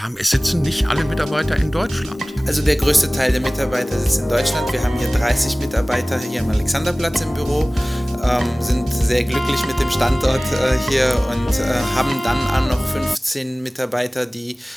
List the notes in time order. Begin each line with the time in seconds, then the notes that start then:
0.32 F1 G#3 C4 D#4 G4, kick, closed hi-hat
0.50 closed hi-hat
0.64 closed hi-hat
0.80 kick, closed hi-hat
0.95 G#1 G3 C4 D#4 G4, cross-stick, closed hi-hat
1.02 G#3
1.26 closed hi-hat
1.42 G1, closed hi-hat
1.58 G#1, kick, closed hi-hat
1.89 F1, closed hi-hat
2.05 closed hi-hat
2.19 cross-stick, closed hi-hat
2.36 C2
2.51 G1, open hi-hat
2.66 kick, closed hi-hat
2.81 F1 G3 C4 D#4 G4, kick, closed hi-hat
2.88 G#3
3.13 closed hi-hat
3.29 kick, closed hi-hat
3.43 G#1 G#3 C4 D#4 G4, cross-stick, closed hi-hat
3.75 F4 A#4, closed hi-hat
3.90 G1 G4 C5, closed hi-hat
4.06 kick, cross-stick, closed hi-hat
4.22 A#4 D#5
4.37 C4 G#4 C5 F5, closed hi-hat
4.52 G4 A#4 C5, closed hi-hat
4.67 G#1 A#3 C4 D#4 F#4 C5, cross-stick, closed hi-hat
4.83 F1 F#4 D#5, kick, closed hi-hat
4.98 C2 D#4 C5, open hi-hat
5.13 C4 G#4, kick, closed hi-hat
5.29 C#2 G#3 C4 D#4 E4, kick, closed hi-hat
5.37 F4
5.61 closed hi-hat
5.76 kick, closed hi-hat
5.91 F2 G#3 C4 D#4 F4, cross-stick, closed hi-hat
6.22 closed hi-hat
6.38 F1, closed hi-hat
6.53 kick, closed hi-hat
6.69 closed hi-hat
6.85 closed hi-hat
6.99 closed hi-hat
7.14 G1 A3 B3 D4 F4, cross-stick, closed hi-hat
7.31 E1
7.45 B1, open hi-hat
7.61 kick, closed hi-hat
7.76 C2 G3 A#3 C4 F4, kick, closed hi-hat
7.93 closed hi-hat
8.08 closed hi-hat
8.23 kick, closed hi-hat
8.38 D#2 G3 A#3 C4 F4, cross-stick, closed hi-hat
8.70 kick, closed hi-hat
8.86 C#2, closed hi-hat
9.01 kick, closed hi-hat
9.17 closed hi-hat
9.32 F4, closed hi-hat
9.47 closed hi-hat
9.62 C4 F4, cross-stick, closed hi-hat
9.77 D#2, kick, closed hi-hat
9.93 G1 C4 G4, open hi-hat
10.08 C4 F4, kick, closed hi-hat
10.23 F1 G3 G#3 C4 D#4, kick, crash
10.55 closed hi-hat
10.71 kick
10.86 G#1 A#3, cross-stick, closed hi-hat
11.17 kick, closed hi-hat
11.33 G1, closed hi-hat
11.46 G3 G#3 C4 D#4, kick, closed hi-hat
11.51 C4
11.65 closed hi-hat
11.80 F4, closed hi-hat
12.10 cross-stick, closed hi-hat
12.27 G#1
12.41 G1, closed hi-hat
12.56 kick
12.66 D4
12.70 F1 G3 G#3 C4 D#4, kick, closed hi-hat
12.75 D#4
13.03 closed hi-hat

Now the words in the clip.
haben, es sitzen nicht alle Mitarbeiter in Deutschland. Also der größte Teil der Mitarbeiter sitzt in Deutschland. Wir haben hier 30 Mitarbeiter hier am Alexanderplatz im Büro, ähm, sind sehr glücklich mit dem Standort äh, hier und äh, haben dann auch noch 15 Mitarbeiter, die